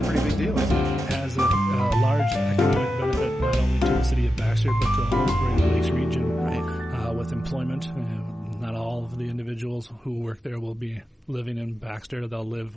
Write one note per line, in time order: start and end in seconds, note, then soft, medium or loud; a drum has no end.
0.00 0.27 B1 medium
0.00 0.61 A3 medium
0.00 0.61 D4 medium
0.00 0.61 E4 medium
0.00 0.61 F4 medium
0.00 snare soft
0.15 snare medium
0.28 0.68 C2 medium
0.28 floor tom medium
0.28 hi-hat pedal medium
0.43 floor tom medium
0.56 snare medium
0.70 1.09 D2 medium
0.70 0.94 D3 medium
0.70 0.94 G3 medium
0.70 0.94 C4 medium
0.70 0.94 F4 medium
0.70 kick medium
0.70 crash medium
0.84 snare soft
0.97 snare soft
1.09 1.49 F2 medium
1.09 hi-hat pedal medium
1.09 ride medium
1.38 1.51 D6 loud
1.38 snare soft
1.50 1.90 G2 medium
1.50 1.78 C6 medium
1.50 ride medium
1.79 1.92 B5 medium
1.90 2.30 A2 medium
1.90 2.18 A5 medium
1.90 ride medium
2.19 2.32 F5 medium
2.31 2.71 G2 medium
2.31 2.59 D5 medium
2.31 hi-hat pedal medium
2.31 ride medium
2.58 2.71 D3 medium
2.58 2.71 G3 medium
2.58 2.71 C4 medium
2.58 2.71 F4 medium
2.58 2.73 A4 medium
2.58 snare soft
2.58 ride soft
2.72 3.00 B4 medium
2.72 ride medium
3.02 3.14 G4 medium
3.13 3.52 D2 medium
3.13 snare soft
3.13 ride medium
3.17 3.41 A4 medium
3.40 3.50 C5 medium
3.40 kick medium
3.53 3.94 C2 medium
3.53 hi-hat pedal soft
3.53 ride medium
3.81 3.94 D3 medium
3.81 3.94 G3 medium
3.81 3.94 C4 medium
3.81 3.94 F4 medium
3.81 ride medium
3.95 4.36 B1 medium
4.37 4.80 A1 medium
4.37 ride medium
4.68 4.82 C6 medium
4.81 5.25 G1 medium
4.81 hi-hat pedal medium
4.81 ride medium
4.85 5.12 D6 medium
5.11 5.25 D3 medium
5.11 5.25 G3 medium
5.11 5.25 C4 medium
5.11 5.25 F4 medium
5.11 5.27 B5 medium
5.11 ride soft
5.26 5.56 F1 medium
5.26 5.46 C6 medium
5.26 hi-hat pedal medium
5.26 ride medium
5.52 9.28 E2 medium
5.52 9.30 E3 medium
5.52 9.32 G3 medium
5.58 9.29 E2 medium
5.58 9.35 A3 soft
5.58 kick soft
5.58 crash medium
5.62 9.38 D4 soft
5.62 9.40 F#4 medium
6.22 9.94 A4 soft
6.29 10.01 D5 soft
6.38 10.10 F#5 soft
6.47 10.19 A5 soft
6.57 10.24 D6 soft
6.68 10.30 F#6 soft
6.80 10.36 A6 soft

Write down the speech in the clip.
pretty big deal, isn't it? has a, a large economic benefit not only to the city of Baxter but to the whole Brainerd Lakes region. Right. Uh, with employment, uh, not all of the individuals who work there will be living in Baxter. They'll live